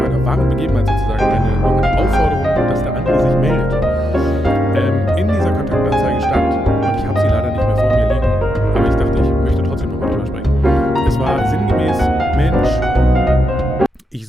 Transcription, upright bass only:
X:1
M:4/4
L:1/8
Q:"Swing" 1/4=190
K:Ebmix
V:1 name="Upright bass" clef=bass
C,,3 z G,,,4 | F,,,4 A,,,2 F,,2 | B,,,4 F,,,4 | E,,4 G,,4 |
F,,3 z B,,,2 =D,,2 | E,,2 A,,2 G,,2 E,,2 | A,,,2 B,,,2 _G,,,2 A,,,2 | (3B,,, G,,, E,,, D,,2 F,,2 E,,2 |
B,,, z D,,2 E,,2 B,, z | A,,2 F,,2 E,,2 (3C,, A,,, _G,,, | =A,,,2 _C,,2 =C,, z =D,,2 |]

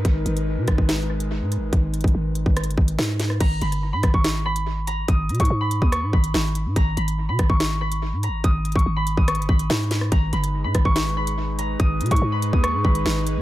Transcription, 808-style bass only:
X:1
M:4/4
L:1/16
Q:1/4=143
K:G#m
V:1 name="808-style bass" clef=bass
G,,,2 G,,,3 B,, G,,, G,,,6 G,,3/2 G,,,3/2 | G,,,3 G,,, G,,,3 G,,,2 =G,,, ^G,,,2 G,,4 | G,,,2 =G,,,3 ^G,, ^G,,, G,,,8- G,,, | G,,,2 B,, G,, G,,3 D,,2 G,, G,,,2 G,,,3 G,, |
G,,,2 G,,,3 B,, G,,, G,,,6 G,,3/2 G,,,3/2 | G,,,3 G,,, G,,,3 G,,,2 =G,,, ^G,,,2 G,,4 | G,,,2 =G,,,3 ^G,, ^G,,, G,,,8- G,,, | G,,,2 B,, G,, G,,3 D,,2 G,, G,,,2 G,,,3 G,, |]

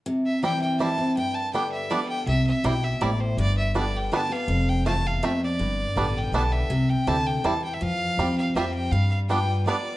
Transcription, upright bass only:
X:1
M:3/4
L:1/8
Q:1/4=162
K:C
V:1 name="Upright bass" clef=bass
z6 | z6 | C,,2 B,,,2 A,,,2 | G,,,6 |
F,,,6 | G,,,2 A,,,2 B,,,2 | C,,2 D,,2 E,,2 | F,,2 E,,2 F,,2 |
G,,6 |]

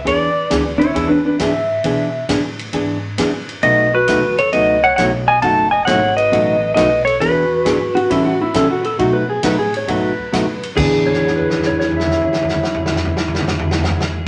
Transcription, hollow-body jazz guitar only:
X:1
M:4/4
L:1/8
Q:"Swing" 1/4=134
K:Emix
V:1 name="Hollow-body jazz guitar"
[E,B,DG] z [E,B,DG] z [E,B,DG] z [E,B,DG] z | [E,B,DG] z [E,B,DG] z [E,B,DG] z [E,B,DG] z | [B,,F,A,^DF] z [B,,F,A,DF] z [B,,F,A,DF] z [B,,F,A,DF] z | [B,,F,A,^DF] z [B,,F,A,DF] z [B,,F,A,DF] z [B,,F,A,DF] z |
[E,B,DG] z [E,B,DG] z [E,=G,CEA] z [E,G,CEA] z | [B,,F,A,^DF] z [B,,F,A,DF] z [B,,F,A,DF] z [B,,F,A,DF] z | [E,B,DG]8- | [E,B,DG]8 |]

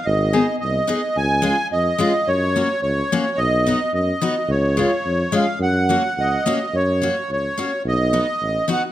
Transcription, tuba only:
X:1
M:2/4
L:1/8
Q:"Swing" 1/4=108
K:F#
V:1 name="Tuba" clef=bass
G,,,2 ^B,,, z | C,,2 E,, z | F,,2 C,, z | B,,,2 F,, z |
C,,2 E,, z | F,,2 C,, z | F,,2 C,, z | B,,,2 =A,,, z |]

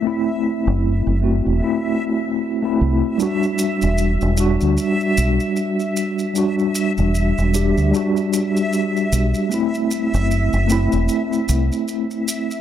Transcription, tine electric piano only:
X:1
M:4/4
L:1/16
Q:"Swing 16ths" 1/4=76
K:Em
V:1 name="Tine electric piano"
[A,CE]6 [A,CF]2 [A,CE]4- [A,CE] [A,CE]3 | [G,DF]6 [G,DF]8- [G,DF]2 | [G,DF]6 [G,DG]2 [G,DF]8 | [A,CE]6 [A,CE]8- [A,CE]2 |]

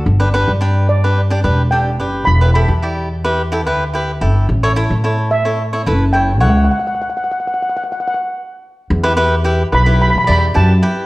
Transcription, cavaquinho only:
X:1
M:4/4
L:1/16
Q:1/4=109
K:Em
V:1 name="Cavaquinho"
z [DGB] [DGB] z [DGB]2 z [DGB] z [DGd] [DGB] z [DGA] z [DGB]2 | z [EGB] [EGA] z [EGd]2 z [EGB] z [EGA] [EGB] z [EGB] z [EGA]2 | z [EA^c] [EAc] z [EAc]2 z [EAc] z [EAc] [EAB] z [EAc] z [EAc]2 | z16 |
z [EGB] [EGB] z [EGB] z [EGB] [EGB]2 z [EGd] z [EGB] z [EGB]2 |]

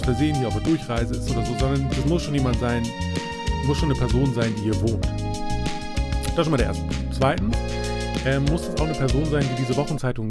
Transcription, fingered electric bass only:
X:1
M:4/4
L:1/16
Q:1/4=96
K:Bbm
V:1 name="Fingered electric bass" clef=bass
F,,,2 z =G,,, z2 A,,,2 B,,, z =D,,2 C,,2 z D,, | E,,2 z F,, z2 E,,2 C,,2 B,,, z3 G,,,2 | A,,,2 z B,,, z2 C,,2 z2 E,,2 C,,2 z A,,, | B,,,4 C,,2 D,, z3 B,,,2 z4 |]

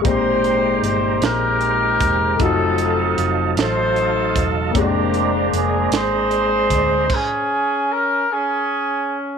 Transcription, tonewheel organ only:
X:1
M:6/8
L:1/8
Q:3/8=51
K:Bbdor
V:1 name="Tonewheel organ"
[A,cgb]6 | [_G,ef=a]6 | [A,c=db]6 | z6 |]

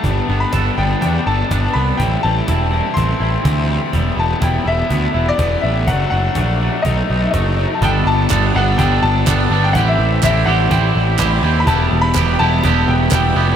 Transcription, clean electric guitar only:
X:1
M:4/4
L:1/8
Q:1/4=124
K:G
V:1 name="Clean electric guitar"
G, B, A B, D A D B, | G, G, E G, C E C G, | G, G, E G, B, E B, G, | F, F, D F, F, ^D A, F, |
[G,B,DA]2 [G,B,DA] [G,B,DA] [G,B,DA]2 [G,B,DA] [G,B,DA] | [G,CEG]2 [G,CEG] [G,CEG] [G,CEG]2 [G,CEG] [G,CEG] | [G,B,EG]2 [G,B,EG] [G,B,EG] [G,B,EG]2 [G,B,EG] [G,B,EG] |]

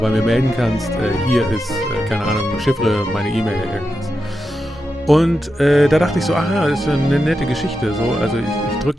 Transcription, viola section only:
X:1
M:2/4
L:1/16
Q:1/4=108
K:Db
V:1 name="Viola section"
[F,D]2 [F,D]4 [F,D]2 | [E,D]2 [E,D]2 [E,C]2 [E,C]2 | [A,D]2 [A,D]2 [G,D]2 [G,D]2 | [F,D]4 [G,C]4 |
[F,D]4 A, B,2 A, | [K:Ab] [CE]8 | [B,E]4 [B,E]4 | [A,E]4 [A,E]4 |]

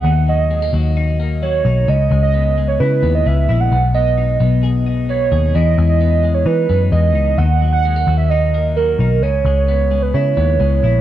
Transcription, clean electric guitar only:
X:1
M:4/4
L:1/16
Q:1/4=131
K:C#dor
V:1 name="Clean electric guitar"
D,2 F,2 G, A, F,2 D2 A,2 F,2 D2 | C,2 G,2 B,2 G,2 E2 B,2 G,2 E2 | B,,2 B,2 D2 B,2 G2 D2 B,2 G2 | E,2 G,2 B,2 G,2 D2 B,2 G,2 D2 |
D,2 F,2 G, A, F,2 D2 A,2 F,2 D2 | C,2 G,2 B,2 G,2 E2 B,2 G,2 E2 |]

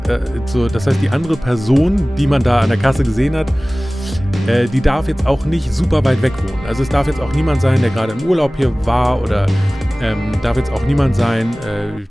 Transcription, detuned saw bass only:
X:1
M:4/4
L:1/8
Q:"Swing 16ths" 1/4=140
K:Cm
V:1 name="Detuned saw bass" clef=bass
C,,3 G,,2 z3 | C,,3 G,,2 B,,,3 | C,,3 G,,2 z2 B,,, | C,,3 G,,2 B,,,3 |
C,,3 G,,2 z3 | C,,3 G,,2 B,,,3 | C,,3 G,, z4 |]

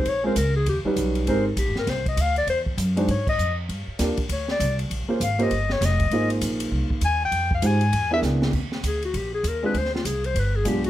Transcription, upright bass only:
X:1
M:4/4
L:1/8
Q:"Swing" 1/4=198
K:Eb
V:1 name="Upright bass" clef=bass
B,,,2 _D,,2 E,, z =B,,,2 | A,,,2 (3B,,, A,,, G,,, C,,2 D,,2 | =E,,2 ^F,,2 A,,2 =F,,2 | G,, z E,, z D,,2 C,,2 |
B,,, z A,,,2 G,,,2 F,,,2 | A,,,2 B,,,2 C,, z E,,2 | F,,2 A,,2 =E,,2 _D,,2 | E,,2 D,,2 B,,,2 E,,2 |
D,,2 C,,2 G,,,2 =B,,,2 |]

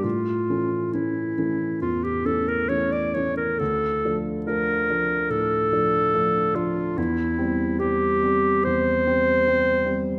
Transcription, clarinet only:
X:1
M:4/4
L:1/16
Q:1/4=71
K:Dm
V:1 name="Clarinet"
F4 E4 F G A B ^c d c B | A3 z B4 A6 F2 | E4 G4 c8 |]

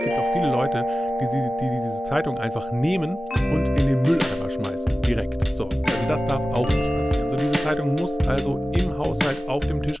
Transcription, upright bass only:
X:1
M:4/4
L:1/16
Q:"Swing 16ths" 1/4=72
K:Dm
V:1 name="Upright bass" clef=bass
z16 | C,,2 z4 z =B,,,4 C,, A,,,4 | D,,2 z4 z C,,4 A,,, z2 D,, z |]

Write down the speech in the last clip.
gibt auch viele Leute, die, die, die diese Zeitung einfach nehmen und in den Mülleimer schmeißen, direkt. So, also das darf auch nicht passieren. So, diese Zeitung muss also im Haushalt auf dem Tisch